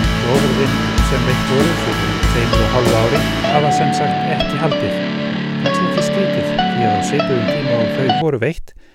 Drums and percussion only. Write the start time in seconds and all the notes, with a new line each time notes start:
0.04 kick, open hi-hat
0.35 snare, open hi-hat
0.66 open hi-hat
0.98 kick, open hi-hat
1.30 open hi-hat
1.46 snare
1.60 snare, open hi-hat
1.92 open hi-hat
2.23 kick, open hi-hat
2.54 kick, open hi-hat
2.85 snare, open hi-hat
3.16 open hi-hat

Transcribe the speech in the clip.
Lofurðin sem veitt voru fyrir um tveimur og hálfu ári hafa sem sagt ekki haldið Kanski ekki skrítið því að á sveipuðum tíma og þau voru veitt